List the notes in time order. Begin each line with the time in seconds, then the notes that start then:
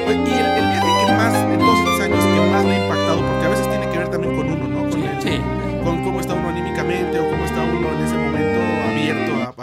Already playing: G#4
0.06 F2 G#4 F5
0.18 D4
0.31 C5 G5
0.45 D5
0.58 G2 G4
0.70 D4
0.81 F4 B4 B5
0.96 D5
1.07 G#2 D#4 G5
1.22 C4
1.34 C5 G#5
1.48 D#4
1.59 F2 F4 C6
1.72 G#3
1.86 C5 D6
1.98 G#4
2.11 G2 C5 D5
2.23 G3
2.37 C5 D#5
2.50 G4 G5
2.63 G2 D4 B4 F5
2.76 G3
2.90 B4 D5
3.03 G4
3.17 C2 D#4 G4 C5
3.30 G3
3.44 C5
3.58 G4
3.70 D#5
3.84 C6
3.98 D#5
4.11 G4
4.24 C2 C4
4.42 G2
4.50 D4
4.59 G3
4.78 C5
4.95 D#4
5.02 G4
5.11 G3
5.27 B1 D#4
5.45 G3
5.63 D4 D5
5.68 D4
5.79 C2 C4
5.97 G3
6.13 D#4 C5
6.30 D#2 D#4 A#4 G5
6.48 A#2
6.57 F4
6.64 G3
6.81 G#4 A#4
6.98 D#4
7.07 G4 A#4
7.15 G3
7.32 D2 G4 A#4 F5
7.48 A#3
7.65 F4 A#4
7.73 F4
7.82 D#2 G4 A#4 D#5
7.98 A#3
8.10 G#4
8.15 D#4 A#4
8.32 G2 A#4 D#5 G5
8.50 A#3
8.60 A4
8.66 D#4 A#4
8.83 A2 F5
9.00 C4
9.10 G4
9.16 D#4 F4
9.32 A#2 F4 D5 F5